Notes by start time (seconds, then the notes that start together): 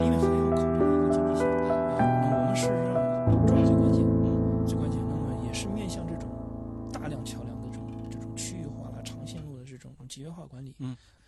Already playing: E2 B4 E5
0.22 G4
0.52 E5
0.80 D4 G4
1.10 E5
1.40 B4
1.70 E5
1.99 B2 G5
2.32 E5
2.63 B4
2.95 E5
3.26 A1
3.32 E2
3.37 E3
3.43 A3
3.48 C4
3.54 E4